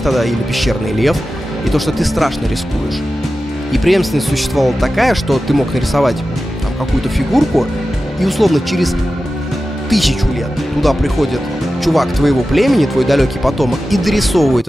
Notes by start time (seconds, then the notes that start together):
Already playing: E3 A3
0.07 C2 C3 C#5, crash
0.11 C3 G3 C4 D5, snare
0.24 C5
0.35 D5, crash
0.50 E5
0.62 C5, kick, crash
0.75 A4
0.87 A1 A2 C#3 G3 B3 C5, crash
0.91 E3
1.04 E5
1.14 A1 A2 E3 A3 A4, snare, crash
1.30 G4
1.42 A4, crash
1.56 C5
1.67 G2 E3 F#3 G3 C4 D4 G4 A4, kick, crash
1.92 D2 D3 A3, crash
2.18 D2 D3 A3 D4, snare, crash
2.44 F2 F3 C4 F4, kick, crash
2.71 D2 D3 E3 F#3 A3 C4 D4, kick, crash
2.85 snare
2.97 crash
3.23 snare, crash
3.49 crash
3.73 A1 A2 C#3 E3 G3 A3, kick, crash
3.78 B3
4.00 crash
4.25 C2 C3 G3 C4 C#5, snare, crash
4.29 C4 D5
4.42 C5
4.53 D5, crash
4.68 E5
4.80 C5, kick, crash
4.92 A4
5.03 A1 A2 E3, crash
5.08 C5
5.21 E5
5.29 A1 A2 E3 A3, snare, crash
5.34 C#3 G3 B3 A4
5.48 G4
5.57 A4, crash
5.72 C5
5.82 D2 D3 A3 D4 E4, kick, crash
6.08 A1 A2 C#3 E3 G3 B3, crash
6.32 A1 A2 E3, snare, crash
6.37 A3
6.62 C2 C3 G3 C4, kick, crash
6.88 A1 A2 E3 A3 F#5, kick, crash
7.03 E5
7.15 C#3 G3 B3 C#5, crash
7.27 A#4, snare
7.31 B4
7.41 snare, crash
7.68 crash
7.93 D2 D3 E3 A3 C4 D4, kick, crash
7.97 F#3
8.21 crash
8.36 A4
8.45 F2 C3 F3 C4 F4, snare, crash
8.60 B4
8.73 crash
8.85 F#4
8.99 kick, crash
9.24 D2 D3 A3 F#4, crash
9.40 snare
9.51 D2 D3 A3 D4, snare, crash
9.78 crash
10.03 G2 E3 F#3 G3 C4 D4 G4, kick, crash
10.30 D2 D3 A3, crash
10.56 D2 D3 A3 D4, snare, crash
10.83 F2 F3 C4 F4, kick, crash
11.09 G2 G3 D4 G4, kick, crash
11.34 D2 D3 A3 D4 B4, crash
11.49 snare
11.60 F2 C3 F3 C4 F4 A4, snare, crash
11.87 crash
12.12 A1 A2 C#3 E3 G3 A3 B3 F#4, kick, crash
12.39 A4, crash
12.53 A4
12.67 C2 C3 G3 C4 C5, snare, crash
12.93 crash
13.19 kick, crash
13.44 A1 A2 C#3 E3 G3 B3, crash
13.69 A1 A2 E3 A3, snare, crash
13.94 G#4
13.98 C#4 A4, crash
14.22 A1 A2 E3 F#3 G#3 A3, kick, crash
14.26 C4 D4 A4
14.50 E1 E2 B2 C4 A4, crash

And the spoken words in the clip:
тогда или пещерный лев, и то, что ты страшно рискуешь. И преемственность существовала такая, что ты мог нарисовать там какую-то фигурку, и условно через тысячу лет туда приходит чувак твоего племени, твой далекий потомок, и дорисовывает